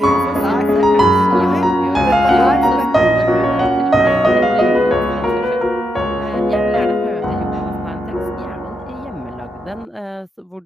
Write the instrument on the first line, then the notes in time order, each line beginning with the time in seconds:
grand piano
0.03 F2 C#6
0.35 G#3 C#4 G#4
0.69 G#3 C#4 G#4
0.83 A#5
0.99 F#2 B5
1.32 A#3 C#4 F#4
1.63 A#3 C#4 F#4 A#5
1.95 C#2 G#5
2.12 F5
2.29 A#3 C#4 F#4 F#5
2.63 A#3 C#4 F#4 A#5
2.94 A#1 D#5
3.27 A#3 C#4 F#4
3.44 C#5
3.59 A#3 C#4 F#4 F#5
3.93 B1 D#5
4.07 C#5
4.25 G#3 B3 F#4 D#5
4.42 F5
4.59 G#3 B3 F#4 D#5
4.75 B4
4.91 C#2 C#5
5.24 A#3 F#4 A#4
5.42 B4
5.61 A#3 F#4 A#4
5.95 C#2 C#5
6.33 G#3 B3 F4
6.53 D#5
6.74 G#3 B3 F4 F5
7.22 F#1 C#2 F#5
8.13 F#4 A#4 C#5